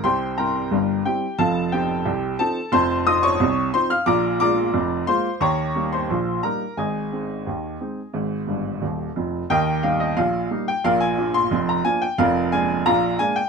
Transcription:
X:1
M:2/4
L:1/16
Q:1/4=89
K:Ab
V:1 name="Upright piano"
[cgc']2 [Bgb]4 [Gg]2 | [=Af=a]2 [Gg]4 [Aa]2 | [c=ac']2 [ee'] [dd']3 [cc'] [ff'] | [=db=d']2 [dbd']4 [cc']2 |
[dbd']3 [cc']3 [Bb]2 | [Aea]8- | [Aea]6 z2 | [K:Eb] [Beg]2 f e f3 g |
[Bdf] a2 c'2 b a g | [Bdf]2 a2 [dfb]2 a g |]
V:2 name="Upright piano" clef=bass
[C,,C,]2 [G,C=E]2 [G,,,G,,]2 [G,CE]2 | [F,,,F,,]2 [F,CE]2 [C,,C,]2 [F,CE]2 | [F,,,F,,]2 [F,CE]2 [C,,C,]2 [F,CE]2 | [B,,,B,,]2 [A,B,F]2 [F,,,F,,]2 [A,B,F]2 |
[E,,E,]2 [G,B,E]2 [B,,,B,,]2 [G,B,E]2 | [A,,,A,,]2 [A,CE]2 [E,,E,]2 [A,CE]2 | [A,,,A,,]2 [G,,,G,,]2 [E,,,E,,]2 [F,,,F,,]2 | [K:Eb] [E,,E,]2 [G,B,E]2 [B,,,B,,]2 [G,B,E]2 |
[B,,,B,,]2 [F,B,D]2 [F,,,F,,]2 [F,B,D]2 | [F,,,F,,]2 [A,B,D]2 [B,,,B,,]2 [A,B,D]2 |]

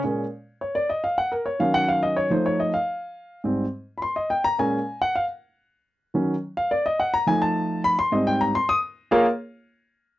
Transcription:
X:1
M:4/4
L:1/8
Q:1/4=212
K:Bbm
V:1 name="Grand piano"
z4 d =d e f | g B d f g f e d | c d e f4- f | z4 [_c'=c'] e =g b |
a3 g f z3 | z6 f =d | e g b a =a3 _c' | c' e =g b c' e' z2 |
[B,FABdf] z6 z |]
V:2 name="Grand piano" clef=bass
[B,,A,D] z6 z | z3 [E,G,D]4- [E,G,D] | [F,=A,E]3 z4 z | [A,,=G,C] z6 z |
[B,,A,D] z6 z | z3 [E,G,D] z4 | z3 [F,=A,E]4- [F,A,E] | z [A,,=G,C]3 z4 |
z8 |]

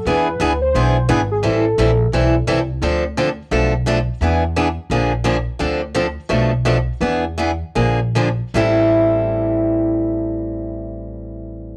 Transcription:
X:1
M:4/4
L:1/16
Q:"Swing" 1/4=173
K:Am
V:1 name="Soft synth lead"
B6 c6 B2 ^G2 | z16 | z16 | z16 |
z16 | z16 | z16 | z16 |]
V:2 name="Steel-string acoustic guitar"
[E,B,D^G]2 z2 [E,B,DG] z3 [E,B,DG]2 z2 [E,B,DG] z3 | [E,G,CEA]2 z2 [E,G,CEA] z3 [E,G,CEA]2 z2 [E,G,CEA] z3 | [D,F,CDA]2 z2 [D,F,CDA] z3 [B,,F,A,DA]2 z2 [B,,F,A,DA] z3 | [E,B,D^G]2 z2 [E,B,DG] z3 [D,F,_B,D_A]2 z2 [D,F,B,DA] z3 |
[D,F,CDA]2 z2 [D,F,CDA] z3 [B,,F,A,DA]2 z2 [B,,F,A,DA] z3 | [E,B,D^G]2 z2 [E,B,DG] z3 [D,F,_B,D_A]2 z2 [D,F,B,DA] z3 | [A,,E,G,CEA]16- | [A,,E,G,CEA]16 |]
V:3 name="Upright bass" clef=bass
E,,4 D,,4 B,,,4 ^G,,,4 | A,,,4 _B,,,4 =B,,,4 C,,4 | D,,8 B,,,8 | E,,8 _B,,,8 |
D,,8 B,,,8 | E,,8 _B,,,8 | A,,,16- | A,,,16 |]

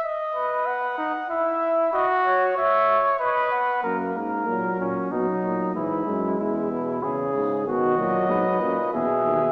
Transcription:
X:1
M:3/4
L:1/8
Q:1/4=94
K:F#dor
V:1 name="Trumpet"
d2 f2 e2 | d c e z d f | z6 | z6 |
d4 e2 |]
V:2 name="Trumpet"
z B2 D E2 | F2 c2 B2 | ^A A2 C D2 | E2 E2 G2 |
F2 B2 G2 |]
V:3 name="Trombone" clef=bass
z6 | z6 | ^A,2 F,2 F,2 | E, G,2 B,, C,2 |
D, F,2 ^A,, B,,2 |]
V:4 name="Bass trombone" clef=bass
z6 | z6 | F,, G,, ^A,, A,, B,, A,, | G,, F,, E,,2 E,, G,, |
B,, ^A,, G,, F,, E,, D,, |]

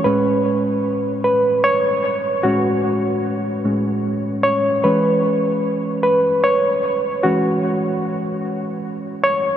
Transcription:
X:1
M:6/8
L:1/8
Q:3/8=50
K:E
V:1 name="Reed electric piano"
B3 B c2 | F4- F c | B3 B c2 | F4- F c |]
V:2 name="Reed electric piano" clef=bass
[A,,G,C]6 | [A,,G,C] z2 [A,,G,C] z2 | [E,G,C]6 | [E,G,C]6 |]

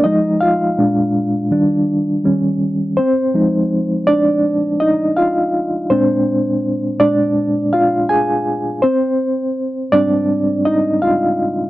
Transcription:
X:1
M:4/4
L:1/16
Q:"Swing 16ths" 1/4=82
K:Fdor
V:1 name="Reed electric piano"
e2 [Ff]12 z2 | [Cc]6 [Dd]4 [Ee]2 [Ff]3 z | [Cc]6 d4 [Ff]2 [Aa]3 z | [Cc]6 [Dd]4 [Ee]2 [Ff]3 z |]
V:2 name="Reed electric piano" clef=bass
[F,A,E]4 [B,,A,D]4 [E,G,D]4 [E,G,_D]4 | z2 [F,A,E]6 z8 | [B,,A,D]6 [B,,A,D]2 z8 | z6 [A,,G,C]8- [A,,G,C]2 |]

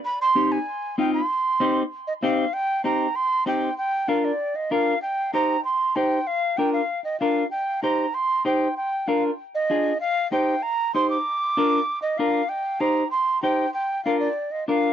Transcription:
X:1
M:4/4
L:1/8
Q:1/4=193
K:Cm
V:1 name="Flute"
=b c'2 a3 g c'- | c'4- c' e f2 | g2 b2 c'2 g2 | g2 f d2 e f2 |
g2 b2 c'2 g2 | f2 g f2 e f2 | g2 b2 c'2 g2 | g2 f z2 e3 |
f2 g2 b2 c' d'- | d'4- d' e f2 | g2 b2 c'2 g2 | g2 f d2 e f2 |]
V:2 name="Clean electric guitar"
z2 [CEG] z3 [CEF] z | z2 [CEG] z3 [CEG] z | z2 [CEG] z3 [CEG] z | z2 [DFB] z3 [DFB] z |
z2 [EGc] z3 [EGc] z | z2 [DFB] z3 [DFB] z | z2 [EGc] z3 [EGc] z | z2 [DFB] z3 [DFA] z |
z2 [EGc] z3 [EGc] z | z2 [DFB] z3 [DFB] z | z2 [EGc] z3 [EGc] z | z2 [DFB] z3 [DFB] z |]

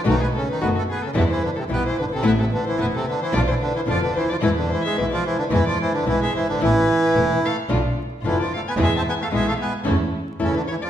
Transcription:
X:1
M:4/4
L:1/16
Q:1/4=110
K:Am
V:1 name="Violin"
B ^G A B ^F F G A B c B A =G c B A | E A B c E A B c d c B c d B c d | B B c e B d c B B d c B B e c B | B6 f2 z4 B d f ^g |
e a ^g f e f g2 z4 A B ^c d |]
V:2 name="Bandoneon"
[^D,^D] [B,B] [^C,^C] [D,D] [B,B] [A,A] [B,B] [C,C] [=D,=D] [E,E] [D,D] [=C,=C] [B,B] [E,E] [D,D] [C,C] | [B,B] [C,C] [D,D] [E,E] [B,B] [C,C] [D,D] [E,E] [F,F] [E,E] [D,D] [E,E] [F,F] [D,D] [E,E] [F,F] | [E,E] [D,D] [E,E] [^G,^G] [E,E] [F,F] [E,E] [D,D] [E,E] [F,F] [E,E] [D,D] [E,E] [G,G] [E,E] [D,D] | [E,E]6 [A,A]2 z4 [E,E] [F,F] [A,A] [B,B] |
[^G,^G] [Cc] [B,B] [A,A] [G,G] [A,A] [B,B]2 z4 [^C,^C] [D,D] [E,E] [F,F] |]
V:3 name="String section"
[A,B,^D]2 z2 [A,B,D]2 z2 [G,B,E]2 z2 [G,B,E]2 z2 | [A,B,E]2 z2 [A,B,E]2 z2 [B,DF]2 z2 [B,DF]2 z2 | [^G,B,E]2 z2 [G,B,E]2 z2 [G,B,E]2 z2 [G,B,E]2 z2 | [A,B,E]2 z2 [A,B,E]2 z2 [B,DF]2 z2 [B,DF]2 z2 |
[B,E^G]2 z2 [B,EG]2 z2 [^CEA]2 z2 [CEA]2 z2 |]
V:4 name="Nylon-string guitar"
[B,,^D,A,B,^F]2 z2 [B,,D,A,B,F]2 z2 [B,,E,G,B,E]2 z2 [B,,E,G,B,E]2 z2 | [E,A,B,E]2 z2 [E,A,B,E]2 z2 [B,,D,B,DF]2 z2 [B,,D,B,DF]2 z2 | [B,,E,^G,B,E]2 z2 [B,,E,G,B,E]2 z2 [B,,E,G,B,E]2 z2 [B,,E,G,B,E]2 z2 | [E,A,B,E]2 z2 [E,A,B,E]2 z2 [B,,D,B,DF]2 z2 [B,,D,B,DF]2 z2 |
[B,,E,^G,B,E]2 z2 [B,,E,G,B,E]2 z2 [E,A,^CE]2 z2 [E,A,CE]2 z2 |]
V:5 name="Double bass" clef=bass
B,,,2 z2 ^F,,,2 z2 E,,2 z2 B,,,2 G,,,2 | A,,,2 z2 E,,,2 z2 B,,,2 z2 F,,,2 D,,2 | E,,2 z2 B,,,2 z2 E,,2 z2 B,,,2 G,,,2 | A,,,2 z2 E,,,2 z2 B,,,2 z2 F,,,2 z2 |
E,,2 z2 B,,,2 z2 E,,2 z2 E,,2 ^D,,2 |]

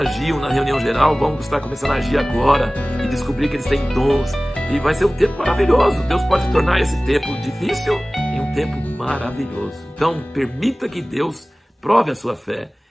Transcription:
X:1
M:4/4
L:1/16
Q:1/4=133
K:Edor
V:1 name="Electric slide guitar"
g4 f2 e2 c6 z2 | e3 d3 c4 B4 B2 | c2 B2 d2 d2 e4 z4 | d3 e3 f2 g2 a6 |
g4 f2 e2 f6 z2 | z16 | z16 |]
V:2 name="Steel-string acoustic guitar"
[A,,E,A,CE]4 [E,A,CE]2 [A,CE]2 [A,,E,A,CE]4 [E,A,CE]2 [A,CE]2 | [E,,B,,E,G,B,E]4 [E,G,B,E]2 [E,G,B,E]2 [E,,B,,E,G,B,E]4 [E,G,B,E]2 [E,G,B,E]2 | [E,,B,,E,G,B,E]4 [E,G,B,E]2 [E,G,B,E]2 [E,,B,,E,G,B,E]4 [E,G,B,E]2 [E,G,B,E]2 | [B,,F,B,DF]4 [F,B,DF]2 [B,DF]2 [B,,F,B,DF]4 [F,B,DF]2 [B,DF]2 |
[A,,E,A,CA]4 [E,A,CA]4 [D,A,DF]4 [D,A,DF]2 [A,DF]2 | [E,,B,,E,G,B,G]4 [E,G,B,G]2 [E,G,B,G]2 [E,,B,,E,G,B,G]4 [E,G,B,G]2 [E,G,B,G]2 | [E,,B,,E,G,B,G]4 [E,G,B,G]2 [E,G,B,G]2 [E,,B,,E,G,B,G]4 [E,G,B,G]2 [E,G,B,G]2 |]
V:3 name="Upright bass" clef=bass
A,,,4 A,,,4 A,,,8 | E,,,4 E,,,4 E,,,8 | E,,,4 E,,,4 E,,,8 | B,,,4 B,,,4 B,,,8 |
A,,,4 A,,,4 D,,8 | E,,2 E,,6 E,,8 | E,,2 E,,6 E,,8 |]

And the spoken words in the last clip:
agiam na reunião geral vão estar começando a agir agora e descobrir que eles têm dons. E vai ser um tempo maravilhoso. Deus pode tornar esse tempo difícil em um tempo maravilhoso. Então, permita que Deus prove a sua fé